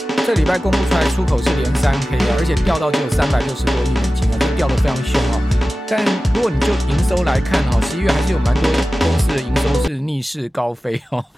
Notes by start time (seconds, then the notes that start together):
0.09 snare
0.18 snare, closed hi-hat
0.36 B1 B3 D4 F#4 A4, kick, closed hi-hat
0.46 snare
0.54 closed hi-hat
0.64 B1
0.73 snare, closed hi-hat
0.83 snare
0.91 snare, closed hi-hat
1.01 snare, closed hi-hat
1.06 snare, closed hi-hat
1.10 closed hi-hat
1.28 B1, kick, closed hi-hat
1.38 closed hi-hat
1.46 snare, closed hi-hat
1.65 B1, closed hi-hat
1.75 snare
1.83 B1 B3 D4 F#4 A4, kick, closed hi-hat
1.93 snare
2.02 closed hi-hat
2.11 B1
2.20 snare, open hi-hat
2.30 snare
2.38 closed hi-hat
2.57 kick, closed hi-hat
2.67 snare
2.75 closed hi-hat
2.94 snare, closed hi-hat
3.12 E2, kick, closed hi-hat
3.22 snare, closed hi-hat
3.30 B1 A3 D4 F#4 A4, kick, closed hi-hat
3.40 snare
3.49 closed hi-hat
3.59 B1
3.67 snare, closed hi-hat
3.77 snare
3.86 closed hi-hat
3.96 snare
4.04 closed hi-hat
4.22 B1, kick, closed hi-hat
4.32 closed hi-hat
4.41 snare, closed hi-hat
4.59 B1, closed hi-hat
4.69 snare
4.78 B1 A3 D4 F#4 A4, kick, closed hi-hat
4.88 snare
4.96 closed hi-hat
5.06 B1
5.14 snare, open hi-hat
5.25 snare
5.33 closed hi-hat
5.51 kick, closed hi-hat
5.61 snare
5.70 closed hi-hat
5.88 closed hi-hat
5.98 snare
6.06 snare, closed hi-hat
6.25 B1 A3 D4 F#4 A4, kick, closed hi-hat
6.35 snare
6.43 closed hi-hat
6.53 B1
6.62 snare, closed hi-hat
6.72 snare
6.80 closed hi-hat
6.90 snare
6.98 kick, closed hi-hat
7.09 closed hi-hat
7.17 B1, closed hi-hat
7.27 snare
7.35 kick, closed hi-hat
7.45 closed hi-hat
7.54 B1, snare, closed hi-hat
7.72 B1 A3 D4 F#4 A4, kick, closed hi-hat
7.82 snare
7.91 closed hi-hat
8.01 B1
8.09 snare, open hi-hat
8.19 snare
8.27 closed hi-hat
8.46 kick, closed hi-hat
8.56 snare
8.64 snare, closed hi-hat
8.74 snare, closed hi-hat
8.78 snare, closed hi-hat
8.82 F#1, closed hi-hat
8.93 snare
9.01 E2, snare, open hi-hat
9.11 snare
9.19 B1 B3 D4 F#4 A4, kick, closed hi-hat
9.29 snare
9.38 closed hi-hat
9.48 B1
9.56 snare, closed hi-hat
9.66 snare
9.74 B4, closed hi-hat
9.85 snare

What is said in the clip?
这礼拜公布出来出口是连三黑啊，而且掉到只有三百六十多亿美金啊，这掉的非常凶啊。但如果你就营收来看哈，十一月还是有蛮多公司的营收是逆势高飞哦，